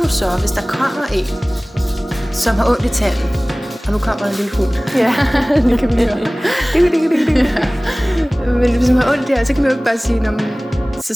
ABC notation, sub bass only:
X:1
M:4/4
L:1/16
Q:"Swing 16ths" 1/4=87
K:Bbm
V:1 name="Sub bass" clef=bass
E,,,4 z2 F,,,2 z2 E,,,2 F,,,2 =A,,,2 | B,,,4 z2 A,,,2 z2 B,,,2 z2 B,,, z | E,,,4 z2 F,,,2 z2 E,,,2 F,,,2 =A,,,2 | B,,,4 z2 A,,,2 z2 B,,,2 z2 B,,, z |]